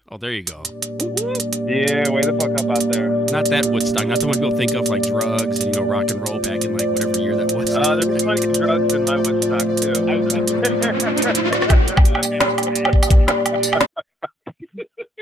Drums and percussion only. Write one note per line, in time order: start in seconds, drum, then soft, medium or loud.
0.47 closed hi-hat medium
0.65 closed hi-hat medium
0.82 closed hi-hat medium
1.00 closed hi-hat medium
1.17 closed hi-hat medium
1.35 closed hi-hat soft
1.40 closed hi-hat medium
1.53 closed hi-hat medium
1.88 closed hi-hat medium
2.05 closed hi-hat medium
2.23 closed hi-hat medium
2.40 closed hi-hat medium
2.58 closed hi-hat medium
2.76 closed hi-hat soft
2.80 closed hi-hat medium
2.93 closed hi-hat medium
3.28 closed hi-hat medium
3.45 closed hi-hat medium
3.63 closed hi-hat medium
3.81 closed hi-hat medium
3.98 closed hi-hat medium
4.16 closed hi-hat soft
4.20 closed hi-hat medium
4.33 closed hi-hat medium
4.68 closed hi-hat medium
4.86 closed hi-hat medium
5.03 closed hi-hat medium
5.21 closed hi-hat medium
5.39 closed hi-hat medium
5.56 closed hi-hat soft
5.61 closed hi-hat medium
5.73 closed hi-hat medium
6.09 closed hi-hat medium
6.26 closed hi-hat medium
6.44 closed hi-hat medium
6.61 closed hi-hat medium
6.79 closed hi-hat medium
6.97 closed hi-hat soft
7.01 closed hi-hat medium
7.14 closed hi-hat medium
7.49 closed hi-hat medium
7.67 closed hi-hat medium
7.84 closed hi-hat medium
8.02 closed hi-hat medium
8.19 closed hi-hat medium
8.37 closed hi-hat soft
8.42 closed hi-hat medium
8.54 closed hi-hat medium
8.90 closed hi-hat medium
9.07 closed hi-hat medium
9.25 closed hi-hat medium
9.42 closed hi-hat medium
9.60 closed hi-hat medium
9.77 closed hi-hat soft
9.82 closed hi-hat medium
9.95 closed hi-hat medium
10.30 closed hi-hat medium
10.48 closed hi-hat medium
10.65 closed hi-hat medium
10.82 closed hi-hat medium
11.00 closed hi-hat medium
11.18 closed hi-hat soft
11.22 closed hi-hat medium
11.35 closed hi-hat medium
11.53 cross-stick medium
11.53 closed hi-hat soft
11.62 cross-stick medium
11.70 kick loud
11.70 closed hi-hat medium
11.70 low woodblock medium
11.88 closed hi-hat medium
11.97 kick loud
11.97 low woodblock medium
12.05 closed hi-hat medium
12.15 low woodblock medium
12.23 closed hi-hat medium
12.23 tambourine medium
12.40 snare loud
12.40 closed hi-hat medium
12.40 low woodblock medium
12.58 closed hi-hat soft
12.58 low woodblock soft
12.63 closed hi-hat medium
12.75 closed hi-hat medium
12.85 low woodblock medium
12.93 kick medium
13.03 tambourine medium
13.03 low woodblock medium
13.10 kick loud
13.10 closed hi-hat medium
13.28 snare medium
13.28 closed hi-hat medium
13.28 low woodblock medium
13.46 closed hi-hat medium
13.46 low woodblock medium
13.63 closed hi-hat medium
13.63 tambourine medium
13.73 low woodblock medium
13.81 snare loud
13.81 closed hi-hat medium